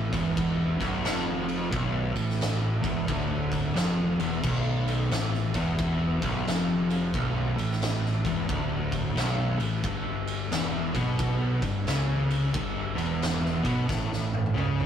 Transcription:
Already playing: A2
0.12 E1 E2, kick, ride
0.37 kick, ride
0.79 B0 B1, kick, ride
1.04 F1 F2, snare, ride
1.48 ride
1.71 B0 B1, kick, ride
2.14 A1 A2, ride
2.30 snare
2.41 snare, ride
2.81 E1 E2, kick, ride
3.07 D1 D2, kick, ride
3.52 kick, ride
3.75 F1 F2, snare, ride
4.18 E1 E2, ride
4.43 B0 B1, kick, crash
4.88 ride
5.10 A1 A2, snare, ride
5.34 snare
5.54 E1 E2, kick, ride
5.79 kick, ride
6.22 B0 B1, kick, ride
6.46 F1 F2, snare, ride
6.90 ride
7.14 B0 B1, kick, ride
7.57 A1 A2, ride
7.72 snare
7.82 snare, ride
8.05 snare
8.24 E1 E2, kick, ride
8.48 D1 D2, kick, ride
8.92 kick, ride
9.15 B0 B1, snare, ride
9.58 A1 A2, ride
9.83 G1 G2, kick, ride
10.27 ride
10.51 E1 E2, snare, ride
10.94 B1 B2, kick, ride
11.19 kick, ride
11.62 G1 G2, kick, ride
11.85 C#2 C#3, snare, ride
12.30 ride
12.53 G1 G2, kick, ride
12.95 E1 E2, ride
13.22 snare, ride
13.45 snare
13.63 B1 B2, kick, ride
13.87 A1 A2, kick, snare
14.13 snare
14.34 high tom
14.46 high tom
14.54 C#2 C#3, mid tom
14.80 mid tom

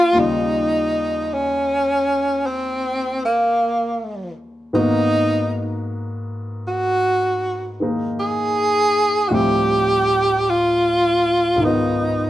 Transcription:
Already playing: D#2 D#3 F3 G3 A#3 C4 D4 F4 G4
0.13 D#2 C#3 D#3 G3
0.19 D#4 F4
1.34 C#4
2.47 C4
3.25 A#3
4.73 G#2 D#3 A#3 B3 D#4 F#4
6.68 F#4
7.80 D#3 G#3 A#3 D#4
8.20 G#4
9.29 D2 A2 F3 G3 C4 F#4 E5
9.34 G4
10.50 F4
11.56 C#2 G#2
11.60 D#3 A#4
11.64 B3 D#4 F4

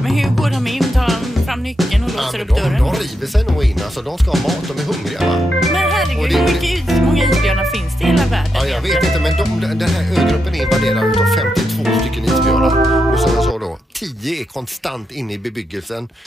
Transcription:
0.10 mid tom
0.24 mid tom
0.38 mid tom
0.52 hi-hat pedal
0.66 snare
0.81 snare
0.95 kick
1.08 snare
1.22 snare
1.36 floor tom, hi-hat pedal
1.79 snare
1.93 kick
2.07 snare
2.21 hi-hat pedal
2.50 kick
2.64 high tom
2.78 kick
2.93 snare
3.07 hi-hat pedal
3.35 kick
3.49 floor tom
3.63 kick
3.77 snare
3.92 hi-hat pedal
4.20 kick
4.34 snare
4.48 snare
4.62 snare
4.77 snare, hi-hat pedal
4.91 snare
5.05 snare
5.20 F2 D3 C4 F4 A4, kick, ride
5.52 C5
5.62 E2 D5, kick, snare, hi-hat pedal, ride
5.91 ride
6.05 D2, kick, ride
6.33 D3 C4 F4 A4
6.47 C2, kick, snare, hi-hat pedal, ride
6.61 A1
6.75 F1, ride
6.88 G1 F3 B3 E4, kick, ride
7.21 C5
7.32 A1, kick, snare, hi-hat pedal, ride
7.36 D5
7.61 A1
7.74 B1, kick, ride
8.03 F3 B3 E4
8.17 G1, kick, snare, hi-hat pedal, ride
8.45 ride
8.60 C2, kick, ride
8.89 C5
9.02 D2 E5, kick, snare, hi-hat pedal, ride
9.31 ride
9.45 A2, kick, ride
9.87 F2, kick, snare, hi-hat pedal, ride
10.15 D3 A3 C4 F4, ride
10.29 D2, kick, ride
10.58 D2 C5
10.71 A2, kick, snare, hi-hat pedal, ride
11.02 A4
11.13 G2 A#4, kick, ride
11.42 G2 B4
11.56 A2, kick, snare, hi-hat pedal, ride
11.85 A#3 E4 A4, ride
11.99 C2, kick, ride
12.27 C4 E4, snare, ride
12.41 A1, hi-hat pedal
12.70 E4 G4, ride
12.84 A#1, kick, ride
13.13 F4 A4
13.27 A1, kick, snare, hi-hat pedal, ride

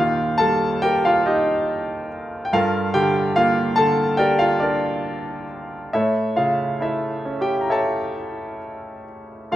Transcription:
Already playing: D#2 A#2 D#3 G4 A#4 F5 G5
0.00 F4
0.38 G3 A4 A5
0.82 G4 A#4 G5
1.05 F4 F5
1.26 D#4 G4 D#5
2.45 G5
2.53 G2 F4 A4 A#4 F5
2.94 D3 G4 G5
3.36 A#3 F4 F5
3.76 D3 A4 A5
4.17 G4 A#4 D5 G5
4.39 F4 F5
4.60 D4 A#4 D5
5.93 A2 E4 A4 C#5 E5
6.36 C#3 F4 F5
6.80 A3 E4 E5
7.25 C#4
7.41 G4 G5
7.61 A#5
7.70 A4 C#5 E5 A5
9.52 D2 F4 A4 F5

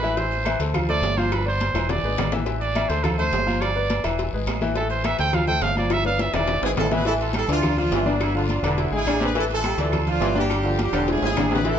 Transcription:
Already playing: A1 B4
0.03 E3 E4 E5, short guiro
0.17 E3 E4 C5 E5, cowbell, high conga, long guiro
0.32 high conga, low agogo
0.45 E3 E4 E5, cowbell, high conga, low timbale, low agogo, short guiro, claves
0.59 D2 A3 A4 C5, cowbell, high conga, short guiro
0.74 F3 F4 F5, cowbell, high conga, low conga, low agogo, long guiro, claves
0.89 A3 A4 C5 D5, high conga, low conga, low agogo
1.02 G1, cowbell, high conga, low timbale, short guiro
1.17 F3 F4 C5 F5, high conga, low agogo, short guiro
1.32 B4, cowbell, low agogo, long guiro, claves
1.45 B3 B4 C5 D5, high conga
1.60 cowbell, high conga, low timbale, low agogo, short guiro
1.74 E1 E3 E4 E5, cowbell, high bongo, low agogo, short guiro, claves
1.89 D5, cowbell, low bongo, high conga, long guiro
2.03 G#1 G#3 G#4 B4, high conga
2.18 A1, cowbell, low bongo, high conga, low timbale, low agogo, short guiro, claves
2.32 E3 E4 E5, low bongo, high conga, short guiro
2.46 E3 E4 E5, cowbell, long guiro
2.61 D5, high conga, low agogo
2.75 E3 E4 E5, cowbell, high conga, low timbale, low agogo, short guiro, claves
2.89 D2 A3 A4 C5, cowbell, high conga, short guiro
3.04 F3 F4 A4 F5, cowbell, high conga, low conga, low agogo, long guiro, claves
3.18 A3 A4 C5, high conga, low conga, low agogo
3.32 G1, cowbell, high conga, low timbale, short guiro
3.47 F3 F4 F5, high conga, low agogo, short guiro
3.61 D5, cowbell, high conga, low agogo, long guiro, claves
3.76 B3 B4 D5, high conga
3.90 cowbell, high conga, low timbale, low agogo, short guiro
4.04 E1 E3 E4 E5, cowbell, low agogo, short guiro, claves
4.18 cowbell, high conga, long guiro
4.33 G#1 G#3 G#4 B4, high conga
4.47 A1, cowbell, high conga, low timbale, low agogo, short guiro, claves
4.61 E3 E4 E5, high conga, short guiro
4.76 E3 E4 A4 E5, cowbell, high conga, long guiro
4.90 C5, high conga, low agogo
5.04 E3 E4 E5, cowbell, high conga, low timbale, low agogo, short guiro, claves
5.19 D2 A3 A4 C5 G5, cowbell, high conga, short guiro
5.33 F3 F4 F5, cowbell, high conga, low conga, low agogo, long guiro, claves
5.47 A3 A4 C5 G5, high conga, low conga, low agogo
5.61 G1 F5, cowbell, high conga, low timbale, short guiro
5.75 F3 F4 D5 F5, high conga, low agogo, short guiro
5.90 E5, cowbell, high bongo, low agogo, long guiro, claves
6.05 B3 B4 D5 F5, high bongo, high conga
6.19 E5, cowbell, high bongo, high conga, low timbale, low agogo, short guiro
6.33 E1 E3 E4 D5 E5, cowbell, low bongo, high timbale, low agogo, short guiro, claves
6.48 cowbell, low bongo, high conga, high timbale, long guiro
6.62 G#1 G#3 E4 G#4 B4, low bongo, high conga, high timbale
6.76 A1 E4 A4, cowbell, low bongo, high conga, low timbale, low agogo, short guiro, claves
6.91 E3 E4 G#4 B4 E5, low bongo, high conga, low timbale, short guiro
7.05 E3 E4 A4 E5, cowbell, long guiro
7.20 F4 A4, high conga, low agogo
7.33 G3 E4 G4 A4 G5, cowbell, high conga, low timbale, low agogo, short guiro, claves
7.48 D2 D3 E3 D4 F4 D5, cowbell, high conga, short guiro
7.63 cowbell, high conga, low conga, low agogo, long guiro, claves
7.77 F3 D4 F4 F5, high conga, low conga, low agogo
7.91 G1 E3, cowbell, high conga, low timbale, short guiro
8.06 D3 B3 D4 D5, high conga, low agogo, short guiro
8.20 B3 E4, cowbell, high conga, low agogo, long guiro, claves
8.34 D3 F3 D4 F4 F5, high conga
8.49 cowbell, high conga, low timbale, low agogo, short guiro
8.63 E1 D3 B3 D4 E4 D5, cowbell, low agogo, short guiro, claves
8.77 cowbell, high conga, long guiro
8.91 G#1 G#3 E4 G#4 G#5, high conga
8.95 G#4
9.06 A1 D3 D4 D5, cowbell, high conga, low timbale, low agogo, short guiro, claves
9.20 C3 G#4, high conga, short guiro
9.24 B4
9.35 E3 E4 A4 E5, cowbell, long guiro
9.50 F4 A4, high conga, low agogo
9.64 G3 G4 G5, cowbell, high conga, low timbale, low agogo, short guiro, claves
9.77 D2 D3 E3 D4 F4 D5, cowbell, high conga, short guiro
9.82 A4
9.92 cowbell, high conga, low conga, low agogo, long guiro, claves
10.07 F3 D4 F4 F5, high conga, low conga, low agogo
10.20 G1 E3, cowbell, high conga, low timbale, short guiro
10.35 D3 D4 G4 D5, high conga, low agogo, short guiro
10.49 cowbell, low agogo, long guiro, claves
10.64 D3 F3 F4 F5, high conga
10.78 D4 G4, cowbell, high conga, low timbale, low agogo, short guiro
10.92 E1 D3 D4 D5, cowbell, high timbale, low agogo, short guiro, claves
11.07 E4 G#4, cowbell, high bongo, high conga, high timbale, long guiro
11.18 G#3, high bongo
11.22 G#1 E4 G#4 G#5, high conga, low timbale
11.27 high bongo
11.36 A1 D3 D4 D5, cowbell, low bongo, high conga, low timbale, low agogo, short guiro, claves
11.50 C3 G#4 B4, high conga, low timbale, short guiro
11.56 low bongo
11.64 E3 E4 A4 E5, cowbell, high conga, long guiro

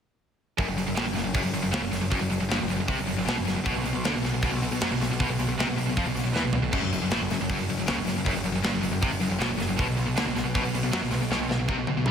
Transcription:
0.58 F#1 F#2, kick, open hi-hat
0.67 F#1 F#2
0.77 F#1 F#2, open hi-hat
0.87 F#1 F#2
0.96 A1 A2, snare, open hi-hat
1.05 F#1 F#2
1.13 F#2, open hi-hat
1.17 F#1, snare
1.24 F#1 F#2
1.34 F#1 F#2, kick, open hi-hat
1.44 F#1 F#2
1.53 F#1 F#2, open hi-hat
1.63 F#1 F#2
1.72 C#2 C#3, snare, open hi-hat
1.81 F#1 F#2
1.91 F#1 F#2, snare, open hi-hat
2.01 F#1 F#2
2.10 F#1 F#2, kick, open hi-hat
2.21 F#1 F#2
2.30 F#1 F#2, open hi-hat
2.40 F#1 F#2
2.49 G1 G2, snare, open hi-hat
2.60 F#1 F#2
2.68 F#1 F#2, open hi-hat
2.76 F#1 F#2
2.88 C2 C3, kick, open hi-hat
2.97 F#1 F#2
3.07 F#1 F#2, open hi-hat
3.17 F#1 F#2
3.25 B1 B2, snare, open hi-hat
3.36 F#1 F#2
3.45 F#1 F#2, snare, open hi-hat
3.55 F#1 F#2
3.64 B1 B2, kick, open hi-hat
3.75 B1 B2
3.84 B1 B2, open hi-hat
3.93 B1 B2
4.04 D2 D3, snare, open hi-hat
4.14 B1 B2
4.23 B1 B2, snare, open hi-hat
4.32 B1 B2
4.42 B1 B2, kick, open hi-hat
4.51 B1 B2
4.62 B1 B2, open hi-hat
4.71 B1 B2
4.81 F#2 F#3, snare, open hi-hat
4.91 B1 B2
5.00 B1 B2, snare, open hi-hat
5.10 B1 B2
5.20 B1 B2, kick, open hi-hat
5.29 B1 B2
5.39 B1 B2, open hi-hat
5.48 B1 B2
5.58 C2 C3, snare, open hi-hat
5.66 B1 B2
5.76 B1 B2, open hi-hat
5.87 B1 B2
5.97 F2 F3, kick, open hi-hat
6.05 B1 B2
6.14 B1 B2, open hi-hat
6.23 B1 B2
6.32 E2 E3, snare
6.44 B1 B2
6.52 B1 B2, floor tom
6.62 B1 B2
6.73 F#1 F#2, kick, crash
6.83 F#1 F#2
6.93 F#1 F#2, open hi-hat
7.02 F#1 F#2
7.10 A1 A2, snare, open hi-hat
7.21 F#1 F#2
7.30 F#1 F#2, snare, open hi-hat
7.40 F#1 F#2
7.49 F#1 F#2, kick, open hi-hat
7.59 F#1 F#2
7.69 F#1 F#2, open hi-hat
7.78 F#1 F#2
7.87 C#2 C#3, snare, open hi-hat
7.97 F#1 F#2
8.05 F#1 F#2, snare, open hi-hat
8.16 F#1 F#2
8.25 F#1 F#2, kick, open hi-hat
8.34 F#1 F#2
8.44 F#1 F#2, open hi-hat
8.52 F#1 F#2
8.62 G1 G2, snare, open hi-hat
8.71 F#1 F#2
8.81 F#1 F#2, open hi-hat
8.91 F#1 F#2
9.01 C2 C3, kick, open hi-hat
9.10 F#1 F#2
9.20 F#1 F#2, open hi-hat
9.31 F#1 F#2
9.39 B1 B2, snare, open hi-hat
9.49 F#1 F#2
9.58 F#1 F#2, snare, open hi-hat
9.69 F#1 F#2
9.78 B1 B2, kick, open hi-hat
9.89 B1 B2
9.97 B1 B2, open hi-hat
10.05 B1 B2
10.16 D2 D3, snare, open hi-hat
10.26 B1 B2
10.36 B1 B2, snare, open hi-hat
10.45 B1 B2
10.55 B1 B2, kick, open hi-hat
10.63 B1 B2
10.73 B1 B2, open hi-hat
10.83 B1 B2
10.92 F#2 F#3, snare, open hi-hat
11.02 B1 B2
11.10 B1 B2, snare, open hi-hat
11.21 B1 B2
11.30 B1 B2, snare
11.39 B1 B2
11.49 B1 B2, snare
11.59 B1 B2
11.68 C2 C3, kick
11.78 B1 B2
11.87 B1 B2, high tom
11.96 B1 B2
12.05 G2 G3, mid tom

